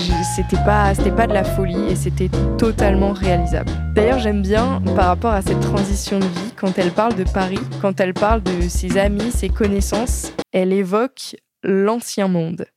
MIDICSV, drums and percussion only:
0, 0, Header, 1, 2, 480
1, 0, Start_track
1, 0, Key_signature, -5, "minor"
1, 0, Tempo, 447761
1, 98, Time_signature, 3, 2, 24, 8
1, 11173, End_track
2, 0, Start_track
2, 0, Title_t, "Drums"
2, 93, Note_on_c, 9, 36, 70
2, 100, Note_on_c, 9, 25, 44
2, 100, Note_on_c, 9, 38, 42
2, 100, Note_on_c, 9, 49, 71
2, 200, Note_off_c, 9, 36, 0
2, 207, Note_off_c, 9, 38, 0
2, 207, Note_off_c, 9, 49, 0
2, 414, Note_on_c, 9, 36, 50
2, 521, Note_off_c, 9, 36, 0
2, 572, Note_on_c, 9, 36, 25
2, 573, Note_on_c, 9, 44, 46
2, 575, Note_on_c, 9, 38, 59
2, 680, Note_off_c, 9, 36, 0
2, 680, Note_off_c, 9, 44, 0
2, 682, Note_off_c, 9, 38, 0
2, 900, Note_on_c, 9, 38, 39
2, 1007, Note_off_c, 9, 38, 0
2, 1055, Note_on_c, 9, 36, 21
2, 1058, Note_on_c, 9, 38, 43
2, 1162, Note_off_c, 9, 36, 0
2, 1165, Note_off_c, 9, 38, 0
2, 1536, Note_on_c, 9, 36, 22
2, 1540, Note_off_c, 9, 25, 0
2, 1540, Note_on_c, 9, 25, 44
2, 1540, Note_on_c, 9, 38, 44
2, 1643, Note_off_c, 9, 36, 0
2, 1647, Note_off_c, 9, 38, 0
2, 2014, Note_on_c, 9, 36, 20
2, 2015, Note_on_c, 9, 38, 45
2, 2121, Note_off_c, 9, 36, 0
2, 2122, Note_off_c, 9, 38, 0
2, 2496, Note_on_c, 9, 36, 23
2, 2496, Note_on_c, 9, 44, 55
2, 2498, Note_on_c, 9, 38, 62
2, 2603, Note_off_c, 9, 36, 0
2, 2603, Note_off_c, 9, 44, 0
2, 2605, Note_off_c, 9, 38, 0
2, 2818, Note_on_c, 9, 38, 39
2, 2925, Note_off_c, 9, 38, 0
2, 2976, Note_on_c, 9, 36, 24
2, 2981, Note_off_c, 9, 25, 0
2, 2981, Note_on_c, 9, 25, 42
2, 2981, Note_on_c, 9, 38, 42
2, 3083, Note_off_c, 9, 36, 0
2, 3088, Note_off_c, 9, 38, 0
2, 3456, Note_on_c, 9, 36, 19
2, 3456, Note_on_c, 9, 44, 55
2, 3458, Note_on_c, 9, 38, 62
2, 3563, Note_off_c, 9, 36, 0
2, 3563, Note_off_c, 9, 44, 0
2, 3565, Note_off_c, 9, 38, 0
2, 3776, Note_on_c, 9, 36, 62
2, 3884, Note_off_c, 9, 36, 0
2, 3930, Note_on_c, 9, 38, 45
2, 3933, Note_on_c, 9, 36, 20
2, 4037, Note_off_c, 9, 38, 0
2, 4041, Note_off_c, 9, 36, 0
2, 4411, Note_off_c, 9, 25, 0
2, 4411, Note_on_c, 9, 25, 48
2, 4411, Note_on_c, 9, 38, 43
2, 4414, Note_on_c, 9, 36, 26
2, 4518, Note_off_c, 9, 38, 0
2, 4521, Note_off_c, 9, 36, 0
2, 4892, Note_on_c, 9, 44, 51
2, 4893, Note_on_c, 9, 36, 21
2, 4894, Note_on_c, 9, 38, 65
2, 4999, Note_off_c, 9, 44, 0
2, 5000, Note_off_c, 9, 36, 0
2, 5001, Note_off_c, 9, 38, 0
2, 5212, Note_on_c, 9, 38, 42
2, 5319, Note_off_c, 9, 38, 0
2, 5369, Note_on_c, 9, 38, 45
2, 5372, Note_on_c, 9, 36, 20
2, 5476, Note_off_c, 9, 38, 0
2, 5479, Note_off_c, 9, 36, 0
2, 5694, Note_on_c, 9, 36, 55
2, 5801, Note_off_c, 9, 36, 0
2, 5856, Note_on_c, 9, 38, 91
2, 5963, Note_off_c, 9, 38, 0
2, 6013, Note_on_c, 9, 38, 54
2, 6120, Note_off_c, 9, 38, 0
2, 6180, Note_on_c, 9, 38, 100
2, 6287, Note_off_c, 9, 38, 0
2, 6336, Note_on_c, 9, 36, 79
2, 6336, Note_on_c, 9, 44, 56
2, 6369, Note_off_c, 9, 25, 0
2, 6443, Note_off_c, 9, 36, 0
2, 6443, Note_off_c, 9, 44, 0
2, 6502, Note_on_c, 9, 38, 50
2, 6609, Note_off_c, 9, 38, 0
2, 6655, Note_on_c, 9, 38, 101
2, 6762, Note_off_c, 9, 38, 0
2, 6818, Note_on_c, 9, 38, 89
2, 6925, Note_off_c, 9, 38, 0
2, 7135, Note_on_c, 9, 38, 50
2, 7243, Note_off_c, 9, 38, 0
2, 7295, Note_on_c, 9, 38, 94
2, 7402, Note_off_c, 9, 38, 0
2, 7457, Note_on_c, 9, 38, 37
2, 7564, Note_off_c, 9, 38, 0
2, 7615, Note_on_c, 9, 47, 92
2, 7722, Note_off_c, 9, 47, 0
2, 7779, Note_on_c, 9, 36, 83
2, 7779, Note_on_c, 9, 44, 58
2, 7886, Note_off_c, 9, 36, 0
2, 7886, Note_off_c, 9, 44, 0
2, 7937, Note_on_c, 9, 38, 51
2, 8044, Note_off_c, 9, 38, 0
2, 8103, Note_on_c, 9, 47, 101
2, 8210, Note_off_c, 9, 47, 0
2, 8264, Note_on_c, 9, 38, 33
2, 8371, Note_off_c, 9, 38, 0
2, 8745, Note_on_c, 9, 38, 93
2, 8853, Note_off_c, 9, 38, 0
2, 8901, Note_on_c, 9, 36, 87
2, 9008, Note_off_c, 9, 36, 0
2, 9068, Note_on_c, 9, 38, 99
2, 9175, Note_off_c, 9, 38, 0
2, 9221, Note_on_c, 9, 36, 78
2, 9221, Note_on_c, 9, 44, 58
2, 9328, Note_off_c, 9, 36, 0
2, 9328, Note_off_c, 9, 44, 0
2, 9380, Note_on_c, 9, 36, 80
2, 9487, Note_off_c, 9, 36, 0
2, 9541, Note_on_c, 9, 48, 103
2, 9648, Note_off_c, 9, 48, 0
2, 9698, Note_on_c, 9, 36, 71
2, 9805, Note_off_c, 9, 36, 0
2, 9855, Note_on_c, 9, 38, 101
2, 9963, Note_off_c, 9, 38, 0
2, 10016, Note_on_c, 9, 36, 77
2, 10123, Note_off_c, 9, 36, 0
2, 10174, Note_on_c, 9, 36, 77
2, 10281, Note_off_c, 9, 36, 0
2, 10329, Note_on_c, 9, 43, 109
2, 10436, Note_off_c, 9, 43, 0
2, 10493, Note_on_c, 9, 36, 79
2, 10600, Note_off_c, 9, 36, 0
2, 10645, Note_on_c, 9, 44, 55
2, 10647, Note_on_c, 9, 38, 108
2, 10752, Note_off_c, 9, 44, 0
2, 10754, Note_off_c, 9, 38, 0
2, 10813, Note_on_c, 9, 36, 85
2, 10920, Note_off_c, 9, 36, 0
2, 10971, Note_on_c, 9, 38, 40
2, 11079, Note_off_c, 9, 38, 0
2, 11133, Note_on_c, 9, 38, 104
2, 11173, Note_off_c, 9, 38, 0
2, 11173, End_track
0, 0, End_of_file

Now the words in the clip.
c'était pas, c'était pas de la folie et c'était totalement réalisable. D'ailleurs, j'aime bien par rapport à cette transition de vie, quand elle parle de Paris, quand elle parle de ses amis, ses connaissances, elle évoque l'ancien monde.